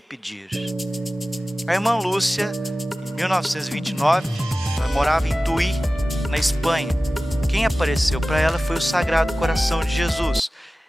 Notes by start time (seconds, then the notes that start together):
0.52 B2 F#3 D4 A4, shaker
0.56 C#5
0.68 shaker
0.79 shaker
0.94 shaker
1.06 shaker
1.21 shaker
1.33 shaker
1.47 shaker
1.59 shaker
1.74 shaker
1.86 shaker
2.00 shaker
2.12 shaker
2.27 shaker
2.37 C3 G3 D#4 A#4, shaker
2.41 D5
2.53 shaker
2.65 shaker
2.80 shaker
2.92 cross-stick, shaker
3.06 shaker
3.19 shaker
3.33 shaker
3.45 cross-stick, shaker
3.60 shaker
3.71 high tom, reverse cymbal, shaker
3.86 high tom, shaker
3.98 mid tom, shaker
4.13 mid tom, shaker
4.24 mid tom, shaker
4.39 C6, mid tom, shaker
4.51 A5, floor tom, shaker
4.66 G5, floor tom, shaker
4.77 B1 B2 D3 A3 B3 C#4 D4 F#4 A4 B4, kick, crash, shaker
4.81 D5
4.85 D4
4.92 shaker
5.04 F#5, cross-stick, open hi-hat, shaker
5.18 A1, shaker
5.31 E5, kick, shaker
5.46 shaker
5.57 B1, cross-stick, open hi-hat, shaker
5.72 shaker
5.84 B1 D5, kick, shaker
5.99 A1, shaker
6.11 open hi-hat, shaker
6.25 B1, cross-stick, shaker
6.37 kick, clap, shaker
6.52 shaker
6.62 C3 D#3 A#3 C4 D#4 G4 A#4 D5, cross-stick, open hi-hat, shaker
6.66 D5
6.78 shaker
6.90 C2, kick, shaker
7.04 shaker
7.17 cross-stick, open hi-hat, shaker
7.31 A#1, shaker
7.43 kick, shaker
7.58 shaker
7.70 C2, open hi-hat, shaker
7.85 shaker
7.96 C2, kick, shaker
8.11 A#1, shaker
8.23 C5, cross-stick, open hi-hat, shaker
8.37 C2, shaker
8.49 D5, kick, clap, shaker
8.64 shaker
8.76 cross-stick, open hi-hat, shaker
8.90 shaker
9.01 A1 C3 A3 C4 E4 G4 B4 E5, kick, shaker
9.05 C5
9.17 shaker
9.29 cross-stick, open hi-hat, shaker
9.43 G1 F#5, shaker
9.55 G5, kick, shaker
9.71 shaker
9.82 A1, cross-stick, open hi-hat, shaker
9.97 shaker
10.08 A1 E5, kick, shaker
10.23 G1, shaker
10.35 A3 E4 G4 B4, open hi-hat, shaker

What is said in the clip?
pedir. A irmã Lúcia, em 1929, ela morava em Tui, na Espanha. Quem apareceu para ela foi o Sagrado Coração de Jesus.